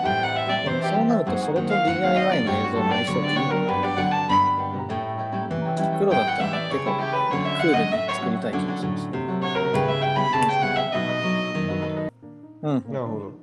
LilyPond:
<<
  \new Staff \with { instrumentName = "Fiddle" } { \time 4/4 \key a \mixolydian \tempo 4 = 99 g''16 fis''16 e''16 d''16 c''16 g'16 r4 r16 eis''16 fis''16 eis''16 dis''16 d''16 | cis''16 fis'16 a'16 d''16 cis''16 d''16 cis''16 ais'16 b'16 d''16 fis''16 a''16 b''8 r8 | r2 g''16 fis''16 e''16 d''16 cis''16 e'16 g'16 b'16 | cis''16 e''16 fis''16 dis''16 e''16 cis''16 r2 cis''16 ais'16 |
b'16 e''16 g''16 b''16 a''16 g''16 fis''16 e''16 dis''4. r8 | }
  \new Staff \with { instrumentName = "Cavaquinho" } { \time 4/4 \key a \mixolydian <g' c'' e'' a''>8 <g' c'' e'' a''>16 <g' c'' e'' a''>16 r16 <c'' e'' a''>16 <g' c'' e'' a''>16 <c'' e'' a''>16 <fis' gis' bis' fis''>16 <fis' gis' bis' fis''>16 <fis' gis' bis' fis''>8. <gis' bis' fis''>16 <fis' gis' bis' fis''>16 <gis' bis' fis''>16 | <d' g' b' fis''>8 <d' g' b' fis''>16 <d' g' b' fis''>16 r16 <g' b' fis''>16 <d' g' b' fis''>16 <g' b' fis''>16 <d' g' b' fis''>16 <d' g' b' fis''>16 <d' g' b' fis''>8. <g' b' fis''>16 <d' g' b' fis''>16 <g' b' fis''>16 | <e' a' cis'' g''>8 <e' a' cis'' g''>16 <e' a' cis'' g''>16 r16 <a' cis'' g''>16 <e' a' cis'' g''>16 <a' cis'' g''>16 <e' a' cis'' g''>16 <e' a' cis'' g''>16 <e' a' cis'' g''>8. <a' cis'' g''>16 <e' a' cis'' g''>16 <a' cis'' g''>16 | <d' a' cis'' fis''>8 <d' a' cis'' fis''>16 <d' a' cis'' fis''>16 r16 <a' cis'' fis''>16 <d' a' cis'' fis''>16 <a' cis'' fis''>16 <d' a' cis'' fis''>16 <d' a' cis'' fis''>16 <d' a' cis'' fis''>8. <a' cis'' fis''>16 <d' a' cis'' fis''>16 <a' cis'' fis''>16 |
<e' b' cis'' g''>8 <e' b' cis'' g''>16 <e' b' cis'' g''>16 r16 <b' cis'' g''>16 <e' b' cis'' g''>16 <b' cis'' g''>16 <dis' a' b' dis''>16 <dis' a' b' dis''>16 <a' b'>8. <a' b' dis''>16 <dis' a' b' dis''>16 <a' b' dis''>16 | }
  \new Staff \with { instrumentName = "Nylon-string guitar" } { \time 4/4 \key a \mixolydian << { <g c' e'>8. <g c' e'>8. <g c' e'>8 <fis ais bis>8 <fis ais bis>8 r16 <fis ais bis>8 <fis b d'>16~ | <fis b d'>8 <fis b d'>16 r16 <fis b d'>8 r16 <fis b d'>8. <fis b d'>16 r16 <fis b d'>8. <g cis' e'>16~ | <g cis' e'>8 r16 <g cis' e'>8. <g cis' e'>8 <g cis' e'>16 r16 <g cis' e'>8. <g cis' e'>8. | <fis a cis'>8 r16 <fis a cis'>8. <fis a cis'>8 <fis a cis'>8 <fis a cis'>8 r16 <fis a>8. |
<g b e'>8. <g b e'>8. <g b e'>16 r16 <fis a dis'>8 <fis a dis'>8 r16 <fis a dis'>8. | } \\ { a,4 e4 gis,4 dis4 | g,4 d4 g,4 d4 | a,4 e4 a,4 e4 | d4 a,4 d4 a,4 |
cis4 cis4 b,4 fis,4 | } >> }
  \new Staff \with { instrumentName = "Nylon-string guitar" } { \clef bass \time 4/4 \key a \mixolydian a,4 e4 gis,8 dis8 gis,4 | g,4 d4 g,8 d8 g,4 | a,4 e4 a,8 e8 cis4 | d4 a,4 d8 a,8 c4 |
cis4 cis4 b,8 fis8 dis4 | }
>>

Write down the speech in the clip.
でもそうなるとそれと DIY の映像の相性がいいのかなとか、うんうんうん、黒だったらなんか結構クールに作りたい気もするし。うんうんうん。うん、うん、なるほど。